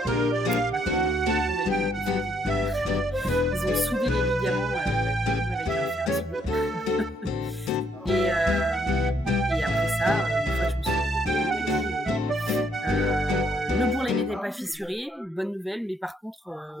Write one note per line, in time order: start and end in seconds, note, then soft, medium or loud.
0.05 0.69 A#1 medium
0.05 0.27 D3 medium
0.05 0.27 F3 medium
0.05 0.27 G#3 medium
0.05 0.27 A#3 medium
0.05 0.28 D4 medium
0.05 0.28 F4 medium
0.05 0.86 G4 medium
0.05 0.28 G#4 medium
0.05 0.31 A#4 medium
0.05 0.28 A#4 medium
0.32 0.47 D5 medium
0.45 0.56 D3 medium
0.45 0.56 F3 medium
0.45 0.57 G#3 medium
0.45 0.57 A#3 medium
0.45 0.57 D4 medium
0.45 0.57 F4 medium
0.45 0.57 G#4 medium
0.45 0.58 A#4 medium
0.45 0.69 F5 loud
0.73 1.47 F#5 medium
0.86 1.50 D2 medium
0.86 1.07 D3 medium
0.86 1.07 A3 medium
0.86 1.07 C4 medium
0.86 1.07 F#4 medium
0.86 1.07 A4 medium
1.26 1.37 D3 medium
1.26 1.37 A3 medium
1.26 1.37 C4 medium
1.26 1.37 F#4 medium
1.26 1.37 A4 medium
1.26 1.68 A5 loud
1.65 2.30 G1 medium
1.65 1.87 D3 medium
1.65 1.87 F#3 medium
1.65 1.87 B3 medium
1.65 1.87 D4 medium
1.65 1.87 G4 medium
1.70 1.91 G5 medium
1.94 2.49 F#5 medium
2.06 2.17 D3 medium
2.06 2.17 F#3 medium
2.06 2.17 B3 medium
2.06 2.18 D4 medium
2.06 2.17 G4 medium
2.45 2.79 G1 medium
2.45 2.67 D3 medium
2.45 2.67 F#3 medium
2.45 2.67 B3 soft
2.45 2.67 D4 medium
2.45 2.67 G4 medium
2.45 2.72 E5 medium
2.74 3.09 D5 medium
2.85 3.19 F#1 medium
2.85 2.97 D3 medium
2.85 2.97 F#3 medium
2.85 2.98 B3 medium
2.85 2.98 D4 medium
2.85 2.98 G4 medium
3.13 3.28 C5 medium
3.25 3.89 E1 medium
3.25 3.47 E3 medium
3.25 3.48 B3 medium
3.25 3.48 D4 medium
3.25 3.48 G#4 medium
3.29 3.53 B4 medium
3.51 3.92 D5 medium
3.67 3.77 E3 medium
3.67 3.78 B3 medium
3.67 3.78 D4 medium
3.67 3.78 G#4 medium
3.92 4.07 C5 medium
4.05 4.70 B1 medium
4.05 4.27 E3 medium
4.05 4.28 B3 medium
4.05 4.28 D4 medium
4.05 4.28 G#4 medium
4.05 4.74 B4 medium
4.46 4.57 E3 medium
4.46 4.57 B3 medium
4.46 4.57 D4 medium
4.46 4.58 G#4 medium
4.73 5.54 G5 medium
4.86 5.50 A1 medium
4.86 5.07 C#3 medium
4.86 5.07 E3 medium
4.86 5.07 A3 medium
4.86 5.07 C#4 medium
4.86 5.07 G4 medium
5.26 5.37 C#3 medium
5.26 5.37 E3 medium
5.26 5.37 A3 medium
5.26 5.37 C#4 medium
5.26 5.38 G4 medium
5.54 5.67 F#5 medium
5.65 6.30 E2 medium
5.65 5.87 C#3 medium
5.65 5.87 E3 medium
5.65 5.87 A3 medium
5.65 5.87 C#4 medium
5.65 5.87 G4 medium
5.65 6.05 E5 medium
6.06 6.17 C#3 medium
6.06 6.17 E3 medium
6.06 6.17 A3 medium
6.06 6.18 C#4 medium
6.06 6.18 G4 medium
6.06 6.19 C#5 medium
6.33 6.39 B4 medium
6.44 7.09 D2 medium
6.44 6.67 D3 medium
6.44 6.67 A3 medium
6.44 6.68 C4 medium
6.44 6.68 F#4 medium
6.44 6.68 A4 medium
6.49 7.08 A4 medium
6.86 6.97 D3 medium
6.86 6.97 A3 medium
6.86 6.98 C4 medium
6.86 6.98 F#4 medium
6.86 6.98 A4 medium
7.25 7.90 A1 medium
7.25 7.47 D3 soft
7.25 7.47 A3 medium
7.25 7.47 C4 medium
7.25 7.47 F#4 medium
7.25 7.48 A4 medium
7.67 7.78 D3 medium
7.67 7.78 A3 medium
7.67 7.78 C4 medium
7.67 7.78 F#4 medium
7.67 7.78 A4 medium
8.05 8.38 G1 medium
8.05 8.28 G3 medium
8.05 8.28 B3 medium
8.05 8.28 E4 medium
8.05 8.28 G4 medium
8.05 8.75 E5 medium
8.46 8.80 D2 medium
8.46 8.58 G3 medium
8.46 8.58 B3 medium
8.46 8.58 E4 medium
8.46 8.59 G4 medium
8.72 9.09 F#5 medium
8.86 9.21 C2 medium
8.86 9.08 G3 medium
8.86 9.08 B3 medium
8.86 9.09 E4 medium
8.86 9.09 G4 medium
9.26 9.61 B1 medium
9.26 9.38 G3 medium
9.26 9.38 B3 medium
9.26 9.39 E4 medium
9.26 9.39 G4 medium
9.26 9.52 G5 medium
9.51 10.68 E5 medium
9.66 9.99 A1 medium
9.66 9.88 C#3 medium
9.66 9.88 E3 medium
9.66 9.88 G3 medium
9.66 9.88 A3 medium
9.66 9.88 C#4 medium
9.66 9.88 E4 medium
9.66 9.88 G4 medium
9.66 9.88 A4 medium
10.06 10.41 A1 medium
10.06 10.18 C#3 medium
10.06 10.18 E3 medium
10.06 10.18 G3 medium
10.06 10.18 A3 medium
10.06 10.18 C#4 medium
10.06 10.18 E4 medium
10.06 10.19 G4 medium
10.06 10.18 A4 medium
10.46 10.81 B1 medium
10.46 10.67 C#3 medium
10.46 10.68 E3 soft
10.46 10.68 G3 medium
10.46 10.68 A3 medium
10.46 10.68 C#4 medium
10.46 10.68 E4 medium
10.46 10.68 G4 medium
10.46 10.68 A4 medium
10.86 11.21 C#2 medium
10.86 10.98 C#3 medium
10.86 10.98 E3 medium
10.86 10.98 G3 medium
10.86 10.98 A3 medium
10.86 10.98 C#4 medium
10.86 10.99 E4 medium
10.86 10.98 G4 medium
10.86 10.99 A4 medium
10.86 11.24 A5 loud
11.26 11.91 D2 medium
11.26 11.47 D3 medium
11.26 11.48 A3 medium
11.26 11.48 C4 medium
11.26 11.48 F#4 medium
11.26 11.48 A4 medium
11.26 11.50 G5 loud
11.50 12.09 F#5 medium
11.67 11.78 D3 medium
11.67 11.79 A3 medium
11.67 11.79 C4 medium
11.67 11.79 F#4 medium
11.67 11.79 A4 medium
12.05 12.71 A1 medium
12.05 12.29 D3 medium
12.05 12.29 A3 medium
12.05 12.29 C4 medium
12.05 12.29 F#4 medium
12.05 12.29 A4 medium
12.05 12.17 E5 medium
12.30 12.68 D5 medium
12.48 12.59 D3 medium
12.48 12.59 A3 medium
12.48 12.59 C4 medium
12.48 12.60 F#4 medium
12.48 12.60 A4 medium
12.72 14.04 F#5 medium
12.87 13.52 G1 medium
12.87 13.09 D3 medium
12.87 13.10 F#3 medium
12.87 13.10 B3 medium
12.87 13.10 D4 medium
12.87 13.10 G4 medium
13.29 13.40 D3 medium
13.29 13.40 F#3 medium
13.29 13.40 B3 medium
13.29 13.40 D4 medium
13.29 13.41 G4 medium
13.68 14.32 D2 medium
13.68 13.90 D3 medium
13.68 13.90 F#3 medium
13.68 13.90 B3 medium
13.68 13.90 D4 medium
13.68 13.90 G4 medium
14.08 14.19 D3 medium
14.08 14.20 F#3 medium
14.08 14.19 B3 medium
14.08 14.20 D4 medium
14.08 14.20 G4 medium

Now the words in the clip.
bah, comme, euh, comme avec une ponceuse. ils ont soudé les ligaments bah, comme avec un fer à souder. et, et après ça, une fois que je me suis réveillée, on m'a dit le bourrelet n'était pas fissuré, bonne nouvelle, mais par contre,